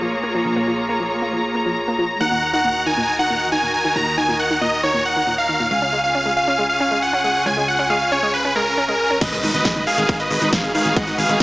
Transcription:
Already playing: fm bass A#1, string section A#3 F4 G#4 C#5 A#5
0.02 synth arpeggio sound F3
0.24 synth arpeggio sound A#3
0.35 synth arpeggio sound F3
0.45 fm bass A#1
0.56 synth arpeggio sound A#3
0.67 synth arpeggio sound F3
0.89 synth arpeggio sound A#3
1.00 synth arpeggio sound F3
1.22 synth arpeggio sound A#3
1.33 synth arpeggio sound F3
1.55 synth arpeggio sound A#3
1.66 synth arpeggio sound F3
1.88 synth arpeggio sound A#3
1.99 synth arpeggio sound F3
2.21 fm bass D#2, string section D#3 D#4 F#4 A#4, synth arpeggio sound D#3, digital synth lead F#5, supersaw synth F#5
2.31 synth arpeggio sound A#2
2.53 synth arpeggio sound D#3, digital synth lead F#5, supersaw synth F#5
2.64 synth arpeggio sound A#2
2.86 synth arpeggio sound D#3, supersaw synth G#5, digital synth lead G#5
2.97 synth arpeggio sound A#2
3.19 synth arpeggio sound D#3, digital synth lead F#5, supersaw synth F#5
3.30 synth arpeggio sound A#2
3.52 synth arpeggio sound D#3, supersaw synth G#5, digital synth lead G#5
3.63 synth arpeggio sound A#2
3.74 digital synth lead G#5, supersaw synth G#5
3.85 synth arpeggio sound D#3
3.96 fm bass D#2, synth arpeggio sound A#2, digital synth lead A#5, supersaw synth A#5
4.18 synth arpeggio sound D#3, digital synth lead G#5, supersaw synth G#5
4.29 synth arpeggio sound A#2
4.39 digital synth lead F#5, supersaw synth F#5
4.50 synth arpeggio sound D#3
4.61 synth arpeggio sound A#2, supersaw synth D#5, digital synth lead D#5
4.83 synth arpeggio sound D#3, digital synth lead C#5, supersaw synth C#5
4.94 synth arpeggio sound A#2
5.05 supersaw synth F#5, digital synth lead F#5
5.16 synth arpeggio sound D#3
5.27 synth arpeggio sound A#2
5.38 digital synth lead F5, supersaw synth F5
5.49 synth arpeggio sound D#3
5.60 synth arpeggio sound A#2
5.71 fm bass C#2, string section C#3 C#4 F4 G#4 G#5, digital synth lead F5, supersaw synth F5
5.82 synth arpeggio sound C#4
5.93 synth arpeggio sound G#3
6.04 supersaw synth F5, digital synth lead F5
6.15 synth arpeggio sound C#4
6.26 synth arpeggio sound G#3
6.37 digital synth lead F5, supersaw synth F5
6.48 synth arpeggio sound C#4
6.59 synth arpeggio sound G#3
6.69 supersaw synth F5, digital synth lead F5
6.80 synth arpeggio sound C#4
6.91 synth arpeggio sound G#3
7.02 supersaw synth F#5, digital synth lead F#5
7.13 synth arpeggio sound C#4
7.24 synth arpeggio sound G#3, supersaw synth F#5, digital synth lead F#5
7.46 fm bass C#2, synth arpeggio sound C#4, digital synth lead G#5, supersaw synth G#5
7.57 synth arpeggio sound G#3
7.68 digital synth lead F#5, supersaw synth F#5
7.79 synth arpeggio sound C#4
7.90 synth arpeggio sound G#3, digital synth lead F5, supersaw synth F5
8.12 synth arpeggio sound C#4, digital synth lead C#5, supersaw synth C#5
8.23 synth arpeggio sound G#3
8.34 digital synth lead B4, supersaw synth B4
8.45 synth arpeggio sound C#4
8.56 synth arpeggio sound G#3, digital synth lead A#4, supersaw synth A#4
8.78 synth arpeggio sound C#4
8.88 synth arpeggio sound G#3, digital synth lead A#4, supersaw synth A#4
9.10 synth arpeggio sound C#4
9.21 string section G#3 D#4 F#4 A#4 B4, supersaw synth B4 D#5, digital synth lead D#5, kick, closed hi-hat, crash, ride, impact
9.32 synth arpeggio sound G#3, closed hi-hat
9.43 fm bass G#1, synth arpeggio sound D#3, open hi-hat
9.54 fm bass G#1, supersaw synth B4 D#5, digital synth lead D#5, closed hi-hat
9.65 synth arpeggio sound G#3, kick, snare, closed hi-hat, ride
9.76 fm bass F#1, synth arpeggio sound D#3, closed hi-hat
9.87 supersaw synth G#4 F5, digital synth lead F5, open hi-hat
9.98 fm bass G#1, synth arpeggio sound G#3, closed hi-hat
10.09 synth arpeggio sound D#3, kick, closed hi-hat, ride
10.20 supersaw synth B4 D#5, digital synth lead D#5, closed hi-hat
10.31 fm bass G#1, synth arpeggio sound G#3, open hi-hat
10.42 fm bass G#1, synth arpeggio sound D#3, closed hi-hat
10.53 supersaw synth G#4 F5, digital synth lead F5, kick, snare, closed hi-hat, ride
10.64 fm bass G#1, synth arpeggio sound G#3, closed hi-hat
10.75 synth arpeggio sound D#3, supersaw synth G#4 F5, digital synth lead F5, open hi-hat
10.85 fm bass G#1, closed hi-hat
10.96 synth arpeggio sound G#3, string section G#4, supersaw synth D#5 F#5, digital synth lead F#5, kick, closed hi-hat, ride
11.07 synth arpeggio sound D#3, closed hi-hat
11.18 fm bass G#1, supersaw synth G#4 F5, digital synth lead F5, open hi-hat
11.29 fm bass G#1, synth arpeggio sound G#3, closed hi-hat

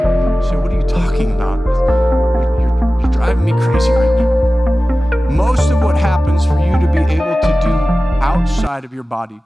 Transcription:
Already playing: ambient pad A4, harp D#5, downlifter
0.04 808-style bass F1, synth pluck F3, ambient pad D#4 G4 F5, harp D5
0.27 synth pluck A3
0.50 synth pluck F3
0.73 808-style bass F1
0.96 synth pluck F3
1.20 synth pluck A3
1.43 synth pluck G4
1.66 808-style bass F1, harp C5
1.88 808-style bass A#1, synth pluck A#3, ambient pad A#3 D4 C5 A5, harp A4
2.12 synth pluck C4
2.35 synth pluck A#3
2.58 808-style bass A#1
2.82 synth pluck A#3
3.04 808-style bass A#1, synth pluck C4
3.27 synth pluck A#4
3.39 808-style bass A#2
3.50 harp A#4
3.73 808-style bass A#1, synth pluck A#3, harp C5
3.96 synth pluck C4
4.20 synth pluck A#3
4.43 808-style bass A#1
4.66 synth pluck A#3
4.89 synth pluck C4
5.12 synth pluck A#4
5.35 808-style bass A#1
5.58 808-style bass D2, synth pluck D3, ambient pad C5 F5, harp D5
5.81 synth pluck C4
6.05 synth pluck D3
6.27 808-style bass D2
6.50 synth pluck D3
6.74 808-style bass D2, synth pluck C4
6.97 synth pluck D5
7.19 harp D#5
7.43 808-style bass F1, synth pluck F3, ambient pad D#4 G4, harp D5
7.65 synth pluck A3
7.89 synth pluck F3
8.12 808-style bass F1
8.35 synth pluck F3
8.58 synth pluck A3

